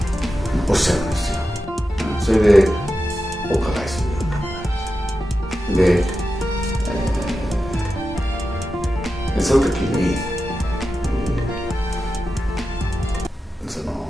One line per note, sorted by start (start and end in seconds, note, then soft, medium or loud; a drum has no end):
0.00 0.44 F1 loud
0.00 0.43 F3 medium
0.00 0.37 F4 medium
0.00 0.11 G4 medium
0.00 0.38 G4 medium
0.00 0.39 C5 medium
0.00 kick loud
0.00 closed hi-hat medium
0.07 closed hi-hat medium
0.13 0.44 D4 medium
0.13 closed hi-hat medium
0.18 closed hi-hat medium
0.23 snare loud
0.23 clap medium
0.23 closed hi-hat medium
0.44 0.67 F1 loud
0.44 0.87 F3 medium
0.44 0.82 F4 medium
0.44 0.66 F4 medium
0.44 0.82 G4 medium
0.44 kick medium
0.44 closed hi-hat medium
0.48 0.83 A4 medium
0.68 0.89 F2 loud
0.68 0.88 E4 medium
0.68 kick medium
0.68 closed hi-hat medium
0.88 1.17 F3 medium
0.88 1.10 D4 medium
0.88 1.07 F4 medium
0.88 1.08 G4 medium
0.88 open hi-hat medium
0.92 1.09 A4 medium
1.12 1.47 D2 loud
1.12 11.67 D3 medium
1.12 4.61 F3 medium
1.12 4.61 A3 medium
1.12 4.61 F4 medium
1.12 1.64 G4 medium
1.12 1.53 F5 loud
1.12 kick loud
1.12 closed hi-hat medium
1.34 closed hi-hat medium
1.45 1.55 A2 loud
1.56 closed hi-hat medium
1.68 1.88 F4 medium
1.78 2.20 D2 loud
1.78 kick loud
1.78 closed hi-hat medium
1.90 1.99 A4 medium
1.99 2.20 F4 medium
1.99 2.41 G5 loud
1.99 snare loud
1.99 clap loud
1.99 closed hi-hat medium
2.22 2.43 D2 loud
2.22 2.63 G4 medium
2.22 kick loud
2.22 closed hi-hat medium
2.34 closed hi-hat loud
2.44 2.79 D2 loud
2.44 2.65 F5 medium
2.44 kick medium
2.44 closed hi-hat soft
2.50 closed hi-hat medium
2.56 cross-stick medium
2.56 closed hi-hat medium
2.61 closed hi-hat medium
2.66 2.86 F4 medium
2.66 2.87 G5 medium
2.66 closed hi-hat medium
2.78 2.96 D3 loud
2.88 3.41 A4 loud
2.88 3.73 A5 loud
2.88 closed hi-hat medium
2.94 3.10 D2 loud
3.10 open hi-hat medium
3.32 closed hi-hat medium
3.44 3.64 F4 medium
3.54 3.97 D2 loud
3.54 kick loud
3.54 closed hi-hat medium
3.66 3.76 A4 medium
3.76 3.97 F4 medium
3.76 snare loud
3.76 clap medium
3.76 closed hi-hat medium
3.88 closed hi-hat soft
3.98 4.20 D2 loud
3.98 4.40 A4 medium
3.98 kick loud
3.98 closed hi-hat loud
4.21 4.42 D3 loud
4.21 kick medium
4.21 closed hi-hat medium
4.32 cross-stick medium
4.42 4.63 F4 medium
4.42 4.63 C6 medium
4.65 5.28 G1 loud
4.65 8.14 G3 medium
4.65 8.14 A#3 medium
4.65 6.39 G4 loud
4.65 5.17 A4 loud
4.65 5.06 G5 loud
4.65 kick loud
4.65 closed hi-hat medium
4.87 closed hi-hat medium
5.09 closed hi-hat medium
5.20 5.41 G4 medium
5.31 5.73 G1 loud
5.31 kick loud
5.31 closed hi-hat medium
5.43 5.52 A#4 medium
5.52 5.73 G4 medium
5.52 5.94 A5 loud
5.52 snare loud
5.52 clap loud
5.52 closed hi-hat medium
5.75 5.96 G2 loud
5.75 6.16 A4 medium
5.75 kick loud
5.75 closed hi-hat medium
5.87 closed hi-hat medium
5.97 6.72 G1 loud
5.97 6.18 G5 medium
5.97 kick medium
5.97 closed hi-hat soft
6.03 closed hi-hat medium
6.09 cross-stick medium
6.09 closed hi-hat medium
6.14 closed hi-hat medium
6.19 6.39 G4 medium
6.19 6.40 A5 medium
6.19 closed hi-hat medium
6.41 13.27 F4 medium
6.41 6.94 A#4 loud
6.41 7.25 A#5 loud
6.41 closed hi-hat medium
6.63 closed hi-hat medium
6.63 open hi-hat medium
6.69 closed hi-hat medium
6.75 7.06 G1 loud
6.75 kick loud
6.75 closed hi-hat medium
6.80 closed hi-hat medium
6.85 closed hi-hat medium
6.97 7.17 G4 medium
7.07 7.50 G1 loud
7.07 kick loud
7.07 closed hi-hat medium
7.15 closed hi-hat medium
7.19 7.50 D4 medium
7.19 closed hi-hat medium
7.29 snare loud
7.29 clap medium
7.29 closed hi-hat medium
7.51 7.73 G1 loud
7.51 7.72 F4 medium
7.51 kick loud
7.51 closed hi-hat loud
7.73 7.95 G2 loud
7.73 7.94 E4 medium
7.73 7.95 A5 medium
7.73 kick medium
7.73 closed hi-hat medium
7.79 closed hi-hat medium
7.85 cross-stick loud
7.85 closed hi-hat medium
7.90 closed hi-hat medium
7.96 8.16 D4 medium
7.96 8.17 G5 medium
8.16 8.53 A#1 loud
8.16 11.67 F3 medium
8.16 8.44 A#3 loud
8.16 11.67 A#3 medium
8.16 8.70 G4 medium
8.16 8.44 A#4 medium
8.16 8.45 D5 medium
8.16 8.59 F5 loud
8.16 kick loud
8.16 closed hi-hat medium
8.20 8.46 F5 loud
8.40 closed hi-hat medium
8.50 8.61 F2 loud
8.50 8.77 A#3 medium
8.50 8.78 A#4 medium
8.50 8.78 D5 medium
8.54 8.79 F5 medium
8.62 closed hi-hat medium
8.73 8.94 F4 medium
8.82 9.26 A#1 loud
8.82 9.19 A#3 medium
8.82 9.20 A#4 medium
8.82 9.20 D5 medium
8.82 kick loud
8.82 closed hi-hat medium
8.86 9.21 F5 medium
8.96 9.05 A4 medium
9.05 9.26 F4 medium
9.05 9.47 G5 loud
9.05 snare loud
9.05 clap loud
9.05 closed hi-hat medium
9.26 9.49 A#1 loud
9.26 9.92 A#3 medium
9.26 9.69 G4 medium
9.26 9.93 A#4 medium
9.26 9.95 D5 medium
9.26 kick loud
9.26 closed hi-hat medium
9.30 9.96 F5 medium
9.40 closed hi-hat medium
9.50 9.85 A#1 loud
9.50 9.71 F5 medium
9.50 kick medium
9.50 closed hi-hat soft
9.56 closed hi-hat medium
9.62 cross-stick medium
9.62 closed hi-hat medium
9.67 closed hi-hat medium
9.72 9.92 F4 medium
9.72 9.93 G5 medium
9.72 closed hi-hat medium
9.84 10.01 A#2 loud
9.92 10.20 A#3 loud
9.92 10.21 A#4 medium
9.92 10.47 A#4 loud
9.92 10.22 D5 medium
9.92 10.78 A5 loud
9.92 closed hi-hat medium
9.96 10.15 A#1 loud
9.96 10.22 F5 loud
10.16 open hi-hat medium
10.26 10.53 A#3 medium
10.26 10.54 A#4 medium
10.26 10.55 D5 medium
10.30 10.55 F5 medium
10.38 closed hi-hat medium
10.50 10.70 G4 medium
10.58 11.03 A#1 loud
10.58 10.96 A#3 medium
10.58 10.96 A#4 medium
10.58 10.97 D5 medium
10.58 kick loud
10.58 closed hi-hat medium
10.63 10.98 E5 medium
10.72 10.81 A4 medium
10.82 11.03 F4 medium
10.82 snare loud
10.82 clap loud
10.82 closed hi-hat medium
10.94 closed hi-hat soft
11.02 11.26 A#1 loud
11.02 11.40 A#3 medium
11.02 11.46 G4 medium
11.02 11.40 A#4 medium
11.02 11.41 D5 medium
11.02 kick loud
11.02 closed hi-hat medium
11.07 11.42 F5 medium
11.26 11.48 A#2 loud
11.26 kick medium
11.26 closed hi-hat medium
11.38 cross-stick medium
11.47 11.66 A#3 medium
11.47 11.69 F4 medium
11.47 11.66 A#4 medium
11.47 11.67 D5 medium
11.47 11.70 A#5 medium
11.51 11.68 F5 medium
11.69 12.34 F1 loud
11.69 13.27 C3 medium
11.69 12.01 F3 loud
11.69 13.27 G3 medium
11.69 13.27 A3 medium
11.69 11.97 F4 medium
11.69 11.98 G4 medium
11.69 12.23 A4 loud
11.69 12.12 G5 loud
11.69 kick loud
11.69 closed hi-hat medium
11.73 11.99 A4 loud
11.93 closed hi-hat medium
12.02 12.34 F3 medium
12.02 12.31 F4 medium
12.02 12.31 G4 medium
12.06 12.32 A4 medium
12.15 closed hi-hat medium
12.26 12.47 G4 medium
12.35 12.79 F1 loud
12.35 12.78 F3 medium
12.35 12.73 F4 medium
12.35 12.73 G4 medium
12.35 kick loud
12.35 closed hi-hat medium
12.39 12.74 A4 medium
12.48 12.58 A4 medium
12.58 12.79 F4 medium
12.58 13.00 A5 loud
12.58 snare loud
12.58 clap medium
12.58 closed hi-hat medium
12.79 13.02 F2 loud
12.79 13.27 F3 medium
12.79 13.27 F4 medium
12.79 13.22 G4 medium
12.79 13.27 G4 medium
12.79 kick loud
12.79 closed hi-hat medium
12.83 13.27 A4 medium
12.93 closed hi-hat medium
13.03 13.27 F1 loud
13.03 13.24 F5 medium
13.03 kick medium
13.03 closed hi-hat soft
13.09 closed hi-hat medium
13.15 cross-stick medium
13.15 closed hi-hat medium
13.20 closed hi-hat medium